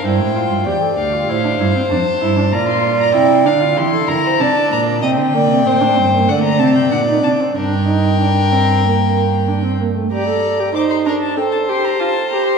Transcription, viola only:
\new Staff \with { instrumentName = "Viola" } { \time 4/4 \key g \minor \tempo 4 = 96 e'8 f'8 g'16 a'16 g'16 f'16 e'16 d'16 e'16 c'16 d'8 e'16 d'16 | f'4 e'8 d'16 f'16 e'4 d'4 | c'8 bes8 c'16 d'16 c'16 bes16 a8 c'8 d'16 ees'16 d'16 c'16 | d'8 ees'8 d'8 c'8 bes4 d'16 c'16 bes16 a16 |
g'16 a'8 g'16 ees'8 d'8 a'8 g'8 f'8 g'8 | }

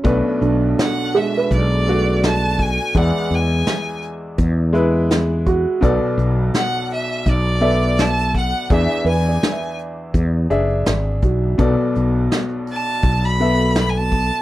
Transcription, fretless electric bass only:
\new Staff \with { instrumentName = "Fretless electric bass" } { \clef bass \time 4/4 \key b \dorian \tempo 4 = 83 b,,16 r16 b,,8 r4 b,,2 | e,16 r16 e,8 r4 e,2 | b,,16 r16 b,,8 r4 b,,2 | e,16 r16 e,8 r4 e,8 fis,,8 gis,,8 b,,8 |
b,,16 r16 b,,8 r4 b,,2 | }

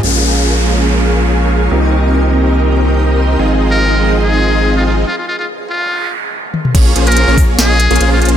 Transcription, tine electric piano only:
\new Staff \with { instrumentName = "Tine electric piano" } { \time 4/4 \key bes \dorian \tempo 4 = 143 <f aes bes des' aes'>4. <f aes bes des' aes'>2~ <f aes bes des' aes'>8 | <ees g bes c' f'>4. <ees g bes c' g'>2~ <ees g bes c' g'>8 | <f aes c' ees' aes'>4. <f aes c' ees' aes'>2~ <f aes c' ees' aes'>8 | r1 |
r1 | }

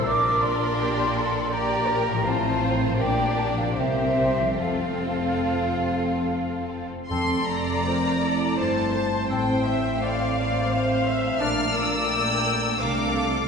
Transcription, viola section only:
\new Staff \with { instrumentName = "Viola section" } { \time 3/4 \key f \major \tempo 4 = 82 bes'2 d''8 bes'8 | c''8 c''8 d''4 c''4 | a'2~ a'8 r8 | a'4 c''8 d''8 c''4 |
c''8 e''8 d''4 c''8 e''8 | d''2 bes'8 a'8 | }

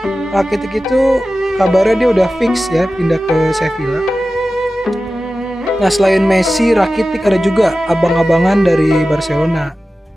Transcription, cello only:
\new Staff \with { instrumentName = "Cello" } { \time 3/4 \key g \major \tempo 4 = 74 d'4 b'8 g'8 e'4 | fis'8 g'8 \tuplet 3/2 { a'4 g'8 } b'4 | \key e \lydian b4 gis'8 e'8 dis'4 | e'4 b'8 g'8 e'4 | }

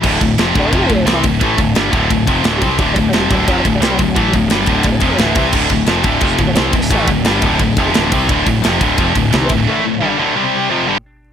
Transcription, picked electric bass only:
\new Staff \with { instrumentName = "Picked electric bass" } { \clef bass \time 4/4 \key d \minor \tempo 4 = 174 d,,8 d,,8 f,,8 d,,8 f,,8 d,,8 c,8 d,,8 | a,,8 d,,8 g,,8 d,,8 d,,8 f,,8 d,,8 c,8 | d,,8 d,,8 f,,8 d,,8 f,,8 d,,8 c,8 d,,8 | a,,8 d,,8 g,,8 d,,8 d,,8 f,,8 d,,8 c,8 |
d,,8 d,,8 f,,8 d,,8 f,,8 d,,8 c,8 d,,8 | a,,8 d,,8 g,,8 d,,8 d,,8 f,,8 d,,8 c,8 | d,,8 d,,8 f,,8 d,,8 f,,8 d,,8 c,8 d,,8 | r1 | }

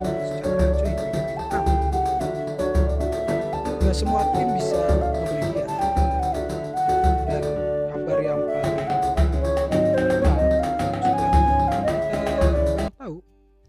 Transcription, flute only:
\new Staff \with { instrumentName = "Flute" } { \time 4/4 \key d \major \tempo 4 = 112 e''8. cis''8 d''16 e''4 a''16 g''8. fis''8 | e''8. cis''8 d''16 e''4 a''16 r8. g''8 | fis''8 e''16 d''8 f''16 e''8. d''16 a''16 g''8. fis''16 e''16~ | e''8 fis''4 e''16 d''4~ d''16 cis''16 d''8 e''16~ |
\key cis \phrygian e''8 fis''8 e''8 cis''8 dis''8 bis'8 cis''16 dis''8 f''16~ | f''8 fis''16 gis''4 eis''16 e''4 cis''16 d''8 e''16 | }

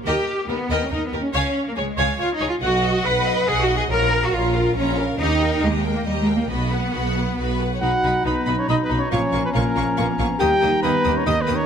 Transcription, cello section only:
\new Staff \with { instrumentName = "Cello section" } { \time 3/4 \key b \lydian \tempo 4 = 140 g'4 b8. cis'16 \tuplet 3/2 { dis'8 b8 cis'8 } | cis'8. ais16 gis4 \tuplet 3/2 { eis'8 dis'8 eis'8 } | fis'4 b'4 \tuplet 3/2 { gis'8 fis'8 gis'8 } | ais'8. fis'16 eis'4 cis'8 r8 |
dis'4 gis8. ais16 \tuplet 3/2 { g8 gis8 ais8 } | b2~ b8 r8 | b,8 b,8 b,8 b,8 b,8 b,8 | ais,8 ais,8 ais,8 ais,8 ais,8 ais,8 |
dis8 dis8 dis8 dis8 dis8 dis8 | }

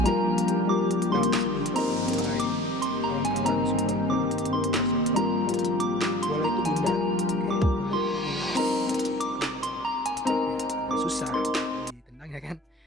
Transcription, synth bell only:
\new Staff \with { instrumentName = "Synth bell" } { \time 4/4 \key c \dorian \tempo 4 = 141 bes''4. d'''4 c'''4. | bes''4. d'''4 c'''8 bes''8 aes''8 | bes''4. d'''4 c'''4. | bes''4. d'''4 c'''8 bes''8 aes''8 |
bes''4. d'''4 c'''4. | bes''4. d'''4 c'''8 bes''8 aes''8 | bes''4. d'''4 c'''4. | }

